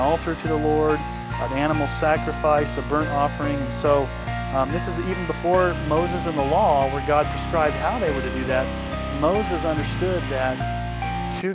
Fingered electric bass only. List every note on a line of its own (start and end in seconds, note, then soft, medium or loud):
0.00 0.34 C1 medium
0.46 1.18 A#1 medium
1.30 1.67 A#1 medium
1.72 2.09 A#1 medium
2.15 2.51 A#1 medium
2.58 2.94 A#1 medium
3.00 3.36 A#1 medium
3.42 3.79 A#1 medium
3.85 4.21 A#1 medium
4.27 4.63 A#1 medium
4.70 5.42 A#1 medium
5.53 6.26 C1 medium
6.38 6.75 C1 medium
6.81 7.17 C1 medium
7.23 7.60 C1 medium
7.66 8.02 C1 medium
8.08 8.44 C1 medium
8.50 8.86 C1 medium
8.92 9.28 C1 medium
9.34 9.71 C1 medium
9.76 10.49 A1 medium
10.60 11.33 A#1 medium